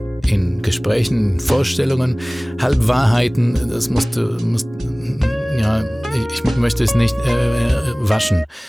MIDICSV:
0, 0, Header, 1, 5, 480
1, 0, Start_track
1, 0, Key_signature, -5, "minor"
1, 0, Tempo, 827586
1, 137, Time_signature, 12, 3, 24, 8
1, 4902, End_track
2, 0, Start_track
2, 0, Title_t, "Lead electric guitar"
2, 0, Program_c, 0, 29
2, 3035, Note_on_c, 0, 73, 84
2, 3508, Note_on_c, 0, 70, 69
2, 3521, Note_off_c, 0, 73, 0
2, 3960, Note_off_c, 0, 70, 0
2, 3991, Note_on_c, 0, 73, 78
2, 4224, Note_off_c, 0, 73, 0
2, 4230, Note_on_c, 0, 73, 79
2, 4567, Note_off_c, 0, 73, 0
2, 4567, Note_on_c, 0, 72, 79
2, 4704, Note_off_c, 0, 72, 0
2, 4706, Note_on_c, 0, 75, 81
2, 4902, Note_off_c, 0, 75, 0
2, 4902, End_track
3, 0, Start_track
3, 0, Title_t, "Tonewheel organ"
3, 0, Program_c, 1, 16
3, 0, Note_on_c, 1, 61, 58
3, 0, Note_on_c, 1, 65, 59
3, 0, Note_on_c, 1, 68, 63
3, 0, Note_on_c, 1, 72, 66
3, 111, Note_off_c, 1, 65, 0
3, 113, Note_off_c, 1, 61, 0
3, 114, Note_off_c, 1, 68, 0
3, 115, Note_off_c, 1, 72, 0
3, 137, Note_on_c, 1, 61, 60
3, 139, Note_on_c, 1, 60, 61
3, 139, Note_on_c, 1, 65, 60
3, 140, Note_on_c, 1, 68, 64
3, 2996, Note_off_c, 1, 61, 0
3, 2997, Note_off_c, 1, 60, 0
3, 2997, Note_off_c, 1, 65, 0
3, 2998, Note_off_c, 1, 68, 0
3, 3019, Note_on_c, 1, 70, 57
3, 3022, Note_on_c, 1, 61, 60
3, 3024, Note_on_c, 1, 63, 62
3, 3029, Note_on_c, 1, 66, 60
3, 4902, Note_off_c, 1, 61, 0
3, 4902, Note_off_c, 1, 63, 0
3, 4902, Note_off_c, 1, 66, 0
3, 4902, Note_off_c, 1, 70, 0
3, 4902, End_track
4, 0, Start_track
4, 0, Title_t, "Upright bass"
4, 0, Program_c, 2, 32
4, 0, Note_on_c, 2, 34, 70
4, 117, Note_off_c, 2, 34, 0
4, 136, Note_on_c, 2, 34, 82
4, 834, Note_off_c, 2, 34, 0
4, 853, Note_on_c, 2, 41, 84
4, 1553, Note_off_c, 2, 41, 0
4, 1584, Note_on_c, 2, 34, 80
4, 2278, Note_off_c, 2, 34, 0
4, 2296, Note_on_c, 2, 46, 84
4, 2755, Note_off_c, 2, 46, 0
4, 2781, Note_on_c, 2, 34, 70
4, 3001, Note_off_c, 2, 34, 0
4, 3024, Note_on_c, 2, 39, 77
4, 3718, Note_off_c, 2, 39, 0
4, 3739, Note_on_c, 2, 34, 84
4, 4435, Note_off_c, 2, 34, 0
4, 4460, Note_on_c, 2, 39, 75
4, 4902, Note_off_c, 2, 39, 0
4, 4902, End_track
5, 0, Start_track
5, 0, Title_t, "Drums"
5, 139, Note_on_c, 9, 42, 71
5, 140, Note_on_c, 9, 36, 86
5, 197, Note_off_c, 9, 42, 0
5, 198, Note_off_c, 9, 36, 0
5, 374, Note_on_c, 9, 42, 54
5, 432, Note_off_c, 9, 42, 0
5, 615, Note_on_c, 9, 42, 56
5, 673, Note_off_c, 9, 42, 0
5, 859, Note_on_c, 9, 42, 77
5, 869, Note_on_c, 9, 38, 94
5, 917, Note_off_c, 9, 42, 0
5, 927, Note_off_c, 9, 38, 0
5, 1100, Note_on_c, 9, 42, 58
5, 1158, Note_off_c, 9, 42, 0
5, 1338, Note_on_c, 9, 42, 55
5, 1396, Note_off_c, 9, 42, 0
5, 1580, Note_on_c, 9, 42, 76
5, 1582, Note_on_c, 9, 36, 91
5, 1638, Note_off_c, 9, 42, 0
5, 1640, Note_off_c, 9, 36, 0
5, 1823, Note_on_c, 9, 42, 58
5, 1881, Note_off_c, 9, 42, 0
5, 2062, Note_on_c, 9, 36, 61
5, 2063, Note_on_c, 9, 42, 56
5, 2120, Note_off_c, 9, 36, 0
5, 2121, Note_off_c, 9, 42, 0
5, 2297, Note_on_c, 9, 42, 77
5, 2307, Note_on_c, 9, 38, 105
5, 2355, Note_off_c, 9, 42, 0
5, 2365, Note_off_c, 9, 38, 0
5, 2545, Note_on_c, 9, 42, 53
5, 2603, Note_off_c, 9, 42, 0
5, 2784, Note_on_c, 9, 42, 48
5, 2842, Note_off_c, 9, 42, 0
5, 3025, Note_on_c, 9, 36, 90
5, 3025, Note_on_c, 9, 42, 69
5, 3083, Note_off_c, 9, 36, 0
5, 3083, Note_off_c, 9, 42, 0
5, 3265, Note_on_c, 9, 42, 47
5, 3323, Note_off_c, 9, 42, 0
5, 3504, Note_on_c, 9, 42, 47
5, 3562, Note_off_c, 9, 42, 0
5, 3745, Note_on_c, 9, 42, 70
5, 3755, Note_on_c, 9, 38, 94
5, 3803, Note_off_c, 9, 42, 0
5, 3813, Note_off_c, 9, 38, 0
5, 3990, Note_on_c, 9, 42, 54
5, 4048, Note_off_c, 9, 42, 0
5, 4228, Note_on_c, 9, 42, 51
5, 4286, Note_off_c, 9, 42, 0
5, 4463, Note_on_c, 9, 36, 75
5, 4464, Note_on_c, 9, 42, 67
5, 4521, Note_off_c, 9, 36, 0
5, 4522, Note_off_c, 9, 42, 0
5, 4707, Note_on_c, 9, 42, 48
5, 4765, Note_off_c, 9, 42, 0
5, 4902, End_track
0, 0, End_of_file